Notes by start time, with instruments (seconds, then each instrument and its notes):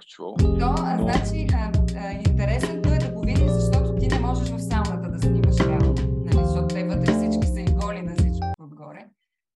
0.36 tine electric piano F3 C4, kick, closed hi-hat
0.40 upright bass F1, tine electric piano G4 G#4
0.45 tine electric piano D#5
0.77 closed hi-hat
1.01 upright bass G1
1.13 upright bass G#1, cross-stick, closed hi-hat
1.49 kick, closed hi-hat
1.74 upright bass A#1, kick, closed hi-hat
1.88 closed hi-hat
2.12 muted upright bass stroke
2.25 upright bass C2, kick, closed hi-hat
2.60 tine electric piano F3 C4 G4 G#4, muted upright bass stroke, cross-stick, closed hi-hat
2.64 tine electric piano D#5
2.84 upright bass C2, kick, cross-stick
3.00 cross-stick, closed hi-hat
3.23 upright bass G#1
3.32 tine electric piano A#2 F3 C4, kick, closed hi-hat
3.36 upright bass A#1, tine electric piano G4 G#4
3.41 tine electric piano C#5
3.48 tine electric piano D5
3.73 kick, closed hi-hat
3.97 upright bass G1
4.10 upright bass A#1, cross-stick, closed hi-hat
4.46 closed hi-hat
4.71 upright bass D2, closed hi-hat
4.85 closed hi-hat
5.09 muted upright bass stroke
5.20 upright bass A#1, tine electric piano A#2 F3 C4 G4 G#4, closed hi-hat
5.25 tine electric piano C5
5.44 kick
5.57 upright bass C2, cross-stick, closed hi-hat
5.80 kick, cross-stick
5.97 upright bass C2, cross-stick, closed hi-hat
6.29 upright bass D#2, tine electric piano F3 D#4, kick, closed hi-hat
6.33 tine electric piano G4 C5
6.38 tine electric piano F5
6.70 closed hi-hat
6.93 upright bass C2
7.06 upright bass D2, cross-stick, closed hi-hat
7.42 kick, closed hi-hat
7.67 upright bass D#2, kick, closed hi-hat
7.81 closed hi-hat
8.05 muted upright bass stroke
8.18 upright bass F2, kick, closed hi-hat
8.42 tine electric piano D5 G5